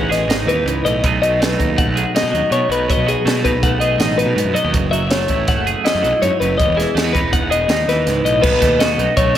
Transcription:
Already playing: A1 A2 E3 C#4 D#4 F#5
0.10 G#4 D#5, snare, closed hi-hat
0.27 G#1 D#4, snare, closed hi-hat
0.46 D#2 E3 B4, closed hi-hat
0.65 C#2 G#2, closed hi-hat
0.84 B1 A2 D#5, closed hi-hat
1.03 B1 B2 F#3 A3 D#4 G#4, kick, closed hi-hat
1.22 F#3 D#5, closed hi-hat
1.40 A3 B4, snare, closed hi-hat
1.58 D#2 D#4, kick, closed hi-hat
1.77 A3 F#5, kick, closed hi-hat
1.86 B1
1.96 G#4, closed hi-hat
2.15 D#4 D#5, snare, closed hi-hat
2.23 B2
2.31 D#2 F#3, closed hi-hat
2.50 B2 C#5, closed hi-hat
2.69 B1 F#3 B4, closed hi-hat
2.89 B2 D#5, kick, closed hi-hat
2.98 B1
3.06 F#3 G#4, closed hi-hat
3.25 B2 A3, snare, closed hi-hat
3.44 B2 D#4 B4, kick, closed hi-hat
3.52 B1
3.63 A3 F#5, kick, closed hi-hat
3.80 G#4 D#5, closed hi-hat
3.98 A1 D#4, snare, closed hi-hat
4.17 F#3 B4, closed hi-hat
4.25 B2
4.35 G#2 B2, closed hi-hat
4.45 F#2
4.54 F#3 D#5, closed hi-hat
4.64 D#2
4.72 F#1 F#2, kick, closed hi-hat
4.91 F#3 E5, closed hi-hat
5.10 A3 C#5, snare, closed hi-hat
5.28 A1 E4, kick, closed hi-hat
5.48 A3 F#5, kick, snare, closed hi-hat
5.57 F#1
5.67 G#4, closed hi-hat
5.84 E4 D#5, snare, closed hi-hat
5.94 F#2
6.02 B1 F#3, closed hi-hat
6.22 F#2 G#2 C#5, closed hi-hat
6.40 F#1 F#2 B4, closed hi-hat
6.58 E1 E2 D#5, kick, closed hi-hat
6.66 E1
6.76 E3 G#4, closed hi-hat
6.80 snare
6.95 E2 A3, snare, closed hi-hat
7.04 B3
7.13 E2 D#4 B4, kick, closed hi-hat
7.22 E1
7.33 B3 F#5, kick, closed hi-hat
7.50 G#4 D#5, closed hi-hat
7.68 D#2 D#4, snare, closed hi-hat
7.87 D#2 E3 B4, snare, closed hi-hat
8.06 C#2 G#2, snare, closed hi-hat
8.24 B1 A2 D#5, closed hi-hat
8.41 B1 B2 B4, kick, crash
8.52 B1
8.60 D#2 A3, kick, snare, closed hi-hat
8.79 F#4 D#5, snare, closed hi-hat
8.98 B1 D#4, closed hi-hat
9.17 B1 A3 C#5, kick, closed hi-hat
9.34 A1

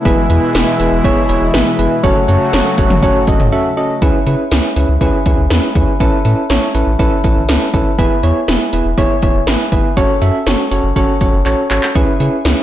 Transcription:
0.05 E1 B2 E3 G#3 B3 E4 G#4 B4, kick, closed hi-hat
0.30 E2 B3 E4 G#4 B4, closed hi-hat
0.55 E1 B3 E4 G#4 B4, snare, closed hi-hat
0.80 E1 B3 E4 G#4 B4, closed hi-hat
0.92 E1
1.04 E1 B3 E4 G#4 C#5, kick, closed hi-hat
1.29 E1 B3 E4 G#4 C#5, closed hi-hat
1.42 E1
1.54 G#1 B3 E4 G#4 B4, snare, closed hi-hat
1.79 F#1 B3 E4 G#4 B4, closed hi-hat
2.03 F#1 C#3 F#3 A3 C#4 F#4 A4 C#5, kick, closed hi-hat
2.28 F#2 C#4 F#4 A4 C#5, closed hi-hat
2.53 F#1 C#4 F#4 A4 C#5, snare, closed hi-hat
2.78 F#1 C#4 F#4 A4 C#5, kick, closed hi-hat
2.90 F#1, mid tom
3.03 F#1 C#4 F#4 A4 C#5, kick, closed hi-hat
3.27 F#1 C#4 F#4 A4 D#5, kick, closed hi-hat
3.40 F#1, mid tom
3.52 C#4 F#4 A4 E5
3.77 C#4 F#4 A4 D#5
4.02 C#2 C#4 E4 G#4 B4, kick, closed hi-hat
4.27 C#3 C#4 E4 G#4 B4, closed hi-hat
4.51 C#2 C#4 E4 G#4 B4, snare, closed hi-hat
4.76 C#2 C#4 E4 G#4 B4, closed hi-hat
4.89 C#2
5.01 C#2 C#4 E4 G#4 B4, kick, closed hi-hat
5.26 C#2 C#4 E4 G#4 B4, kick, closed hi-hat
5.38 C#2
5.50 E2 C#4 E4 G#4 B4, snare, closed hi-hat
5.75 D#2 C#4 E4 G#4 B4, kick, closed hi-hat
6.00 A1 C#4 E4 A4 B4, kick, closed hi-hat
6.25 A2 C#4 E4 A4 B4, closed hi-hat
6.50 A1 C#4 E4 A4 C#5, snare, closed hi-hat
6.75 A1 C#4 E4 A4 B4, closed hi-hat
6.87 A1
6.99 A1 C#4 E4 A4 B4, kick, closed hi-hat
7.24 A1 C#4 E4 A4 B4, kick, closed hi-hat
7.37 A1
7.49 C#2 C#4 E4 A4 B4, snare, closed hi-hat
7.74 B1 C#4 E4 A4 B4, kick, closed hi-hat
7.99 E1 B3 E4 G#4 B4, kick, closed hi-hat
8.23 E2 B3 E4 G#4 C#5, closed hi-hat
8.48 E1 B3 E4 G#4 B4, snare, closed hi-hat
8.73 E1 B3 E4 G#4 B4, closed hi-hat
8.85 E1
8.98 E1 B3 E4 G#4 C#5, kick, closed hi-hat
9.22 E1 B3 E4 G#4 C#5, kick, closed hi-hat
9.35 E1
9.47 G#1 B3 E4 G#4 B4, snare, closed hi-hat
9.72 F#1 B3 E4 G#4 B4, kick, closed hi-hat
9.97 F#1 C#4 F#4 A4 C#5, kick, closed hi-hat
10.22 F#2 C#4 F#4 A4 E5, closed hi-hat
10.46 F#1 C#4 F#4 A4 C#5, snare, closed hi-hat
10.71 F#1 C#4 F#4 A4 C#5, closed hi-hat
10.84 F#1
10.96 F#1 C#4 F#4 A4 C#5, kick, closed hi-hat
11.21 F#1 C#4 F#4 A4 C#5, kick, closed hi-hat
11.33 F#1
11.46 A1 C#4 F#4 A4 C#5, clap, closed hi-hat
11.71 G#1 C#4 F#4 A4 C#5, clap, closed hi-hat
11.83 clap
11.95 C#2 C#4 E4 G#4 B4, kick, closed hi-hat
12.20 C#3 C#4 E4 G#4 B4, closed hi-hat
12.45 C#2 C#4 E4 G#4 B4, snare, closed hi-hat

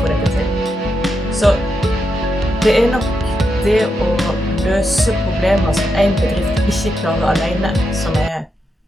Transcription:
Already playing: A1 A2 E3 G#3 C#4 E4 C#5 G#5
0.05 E4, floor tom
0.24 F#1 F#3 A3 C#4 E4 F#4 B4 C#5 E5 A5, kick, floor tom, tambourine
0.45 C#4
0.64 E4, tambourine
0.84 F#1 A3
1.04 F#1 C#4, snare, tambourine
1.24 A3
1.43 F#1 C#4 E4, kick, floor tom, tambourine
1.47 A3
1.63 E4
1.82 F#1 F#3 A3 C#4 E4 A4, kick, floor tom, tambourine
2.02 C#4
2.22 F#1 E4 C#5
2.42 A3, floor tom
2.61 F#1 F#3 A3 C#4 A4, snare, tambourine
2.65 E4
2.82 A3
3.01 F#1 C#4, floor tom, tambourine
3.21 E4, floor tom
3.39 G#1 G#2 C#3 E3 B4, kick, floor tom, tambourine
3.43 G#3 B3 E4
3.61 B3
3.79 E4, tambourine
3.99 G#1 G#3
4.19 G#1 B3 C#5, snare, tambourine
4.40 G#3
4.58 G#1 B3, floor tom, tambourine
4.80 E4
4.98 G#1 G#2 C#3 E3 G#3 B3 E4 E5, kick, floor tom, tambourine
5.20 B3
5.37 G#1 E4
5.58 G#3, floor tom
5.76 G#1 E3 G#3 B3 D#5, snare, tambourine
5.80 B3 E4
5.98 G#3
6.17 G#1 B3, kick, floor tom, tambourine
6.37 E4, floor tom
6.56 G#1 G#2 C#3 E3 G#3 B3 E4 C#5, kick, floor tom, tambourine
6.76 B3
6.96 E4, tambourine
7.15 G#1 G#3
7.35 G#1 B3, snare, tambourine
7.55 G#3
7.74 G#1 B3 E4, kick, tambourine
7.78 E3 G#3
7.94 E4
8.13 G#1 G#2 C#3 E3 G#3 B3 E4 B4, kick, floor tom, tambourine

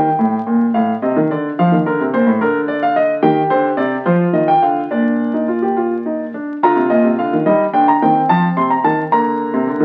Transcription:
Already playing: G5
0.19 A2
0.47 A#2
0.74 A2 F5
1.02 C3 D#5
1.16 D#3
1.31 D3 D5
1.59 F3 F5
1.72 D#3
1.86 D3 A#4
2.00 C3
2.13 A#2 C5
2.27 A2
2.41 D3 A#4
2.68 D5
2.83 F5
2.96 D#5
3.23 D#3 G4 G5
3.50 D3 C5
3.77 C3 D5
4.06 F3 F4 C5
4.33 D#3 D#5
4.48 G5
4.62 D3 F5
4.91 A#2 D4 D5
5.34 D#4
5.48 F4
5.62 G4
5.77 F4
6.06 D#4
6.34 D4
6.63 D3 F4 A#5
6.76 C3
6.90 A#2 D#5
7.04 C3
7.19 D3 F5
7.33 D#3
7.46 G3 D#4 D#5
7.73 D3 D4 G5
7.88 A#5
8.02 D#3 C4 G5
8.29 F3 A5
8.57 C3 C6
8.70 A#5
8.84 D#3 A5
9.12 D3 A#3 A#5
9.54 C3
9.67 D3
9.80 D#3

